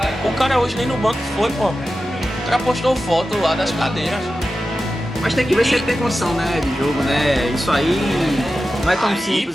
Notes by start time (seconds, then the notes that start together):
Already playing: E4 A4 C#5
0.02 F#1 F#2 C#3 F#3 E4, kick, snare, ride
0.39 F#2 C#3 F#3, ride
0.75 A1 F#2 C#3 E4, snare, ride
1.11 C#2 F#2 C#3 F#3 C#4 A4, ride
1.49 C#2 F#2 C#3 E4, snare, ride
1.85 F#2 F#3 F#4, snare, ride
2.22 A1 A2 E3 A3 E4, kick, snare, crash
2.58 A1 A2 E3 B3, snare, ride
2.95 A1 A2 E3 E4 A4, kick, snare, ride
3.31 A1 A2 E3 A3 C#4 C#5, snare, ride
3.69 A1 A2 E3 A4, snare, ride
4.03 E2 B3 F#4, snare, ride
4.40 A1 A2 E3 A3 E4, kick, snare, ride
4.79 A2 E3 B3, snare, ride
5.13 C#2 A2 E3 E4, snare, ride
5.18 A4
5.34 snare
5.51 E1 A2 E3 A3 C#4 C#5, snare, ride
5.71 snare
5.89 E2 A2 E3 A4, snare, ride
6.08 snare
6.26 G#1 B3 F#4, snare, ride
6.44 snare
6.61 F#1 F#2 C#3 F#3 E4, kick, snare
6.81 snare
6.99 F#1 F#2 C#3 F#3, snare
7.18 snare
7.34 F#1 F#2 C#3 E4, kick, snare
7.54 snare
7.72 F#1 F#2 C#3 F#3 C#4 A4, snare
7.91 snare
8.00 snare
8.08 F#1 F#2 C#3 E4, snare
8.19 snare
8.28 snare
8.37 snare
8.46 C#2 F#3 F#4, snare
8.56 snare
8.64 snare
8.74 snare
8.82 E4, kick, crash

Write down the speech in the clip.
O cara hoje nem no banco foi, pô. O cara postou foto lá das cadeiras. Mas tem que ver se E- ele tem condição, né, de jogo, né? Isso aí não é tão Aí, simples